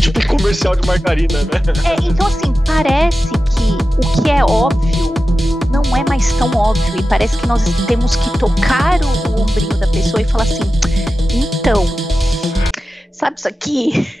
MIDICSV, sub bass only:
0, 0, Header, 1, 2, 480
1, 0, Start_track
1, 0, Tempo, 454545
1, 648, Time_signature, 4, 2, 24, 8
1, 13419, End_track
2, 0, Start_track
2, 0, Title_t, "Sub bass"
2, 0, Program_c, 0, 38
2, 294, Note_on_c, 0, 28, 74
2, 401, Note_off_c, 0, 28, 0
2, 408, Note_on_c, 0, 28, 104
2, 531, Note_off_c, 0, 28, 0
2, 774, Note_on_c, 0, 28, 77
2, 882, Note_off_c, 0, 28, 0
2, 888, Note_on_c, 0, 28, 101
2, 1011, Note_off_c, 0, 28, 0
2, 1253, Note_on_c, 0, 28, 75
2, 1361, Note_off_c, 0, 28, 0
2, 1367, Note_on_c, 0, 28, 100
2, 1491, Note_off_c, 0, 28, 0
2, 1733, Note_on_c, 0, 28, 77
2, 1841, Note_off_c, 0, 28, 0
2, 1847, Note_on_c, 0, 28, 100
2, 1971, Note_off_c, 0, 28, 0
2, 2213, Note_on_c, 0, 28, 75
2, 2321, Note_off_c, 0, 28, 0
2, 2327, Note_on_c, 0, 28, 101
2, 2451, Note_off_c, 0, 28, 0
2, 2693, Note_on_c, 0, 28, 73
2, 2801, Note_off_c, 0, 28, 0
2, 2807, Note_on_c, 0, 28, 98
2, 2931, Note_off_c, 0, 28, 0
2, 3173, Note_on_c, 0, 28, 77
2, 3281, Note_off_c, 0, 28, 0
2, 3287, Note_on_c, 0, 28, 95
2, 3411, Note_off_c, 0, 28, 0
2, 3653, Note_on_c, 0, 28, 77
2, 3762, Note_off_c, 0, 28, 0
2, 3768, Note_on_c, 0, 28, 104
2, 3891, Note_off_c, 0, 28, 0
2, 4133, Note_on_c, 0, 28, 77
2, 4241, Note_off_c, 0, 28, 0
2, 4247, Note_on_c, 0, 28, 100
2, 4371, Note_off_c, 0, 28, 0
2, 4613, Note_on_c, 0, 28, 77
2, 4721, Note_off_c, 0, 28, 0
2, 4727, Note_on_c, 0, 28, 99
2, 4851, Note_off_c, 0, 28, 0
2, 5093, Note_on_c, 0, 28, 81
2, 5201, Note_off_c, 0, 28, 0
2, 5207, Note_on_c, 0, 28, 97
2, 5331, Note_off_c, 0, 28, 0
2, 5573, Note_on_c, 0, 28, 80
2, 5682, Note_off_c, 0, 28, 0
2, 5688, Note_on_c, 0, 28, 100
2, 5811, Note_off_c, 0, 28, 0
2, 6054, Note_on_c, 0, 28, 75
2, 6162, Note_off_c, 0, 28, 0
2, 6168, Note_on_c, 0, 28, 100
2, 6291, Note_off_c, 0, 28, 0
2, 6534, Note_on_c, 0, 28, 77
2, 6642, Note_off_c, 0, 28, 0
2, 6648, Note_on_c, 0, 28, 97
2, 6772, Note_off_c, 0, 28, 0
2, 7015, Note_on_c, 0, 28, 80
2, 7123, Note_off_c, 0, 28, 0
2, 7129, Note_on_c, 0, 28, 103
2, 7252, Note_off_c, 0, 28, 0
2, 7495, Note_on_c, 0, 28, 77
2, 7602, Note_off_c, 0, 28, 0
2, 7609, Note_on_c, 0, 28, 100
2, 7732, Note_off_c, 0, 28, 0
2, 7974, Note_on_c, 0, 28, 76
2, 8083, Note_off_c, 0, 28, 0
2, 8089, Note_on_c, 0, 28, 104
2, 8212, Note_off_c, 0, 28, 0
2, 8454, Note_on_c, 0, 28, 78
2, 8563, Note_off_c, 0, 28, 0
2, 8569, Note_on_c, 0, 28, 99
2, 8692, Note_off_c, 0, 28, 0
2, 8935, Note_on_c, 0, 28, 79
2, 9043, Note_off_c, 0, 28, 0
2, 9049, Note_on_c, 0, 28, 104
2, 9172, Note_off_c, 0, 28, 0
2, 9415, Note_on_c, 0, 28, 81
2, 9522, Note_off_c, 0, 28, 0
2, 9528, Note_on_c, 0, 28, 103
2, 9652, Note_off_c, 0, 28, 0
2, 9894, Note_on_c, 0, 28, 78
2, 10003, Note_off_c, 0, 28, 0
2, 10009, Note_on_c, 0, 28, 106
2, 10132, Note_off_c, 0, 28, 0
2, 10374, Note_on_c, 0, 28, 78
2, 10482, Note_off_c, 0, 28, 0
2, 10488, Note_on_c, 0, 28, 98
2, 10611, Note_off_c, 0, 28, 0
2, 10853, Note_on_c, 0, 28, 75
2, 10962, Note_off_c, 0, 28, 0
2, 10968, Note_on_c, 0, 28, 102
2, 11091, Note_off_c, 0, 28, 0
2, 11333, Note_on_c, 0, 28, 81
2, 11442, Note_off_c, 0, 28, 0
2, 11448, Note_on_c, 0, 28, 99
2, 11571, Note_off_c, 0, 28, 0
2, 11813, Note_on_c, 0, 28, 78
2, 11921, Note_off_c, 0, 28, 0
2, 11928, Note_on_c, 0, 28, 103
2, 12051, Note_off_c, 0, 28, 0
2, 12293, Note_on_c, 0, 28, 73
2, 12402, Note_off_c, 0, 28, 0
2, 12408, Note_on_c, 0, 28, 99
2, 12531, Note_off_c, 0, 28, 0
2, 12773, Note_on_c, 0, 28, 78
2, 12881, Note_off_c, 0, 28, 0
2, 12888, Note_on_c, 0, 28, 101
2, 13011, Note_off_c, 0, 28, 0
2, 13253, Note_on_c, 0, 28, 82
2, 13362, Note_off_c, 0, 28, 0
2, 13368, Note_on_c, 0, 28, 102
2, 13419, Note_off_c, 0, 28, 0
2, 13419, End_track
0, 0, End_of_file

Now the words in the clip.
tipo um comercial de margarina, né? É, então, assim, parece que o que é óbvio não é mais tão óbvio. E parece que nós temos que tocar o, o ombrinho da pessoa e falar assim: então, sabe isso aqui?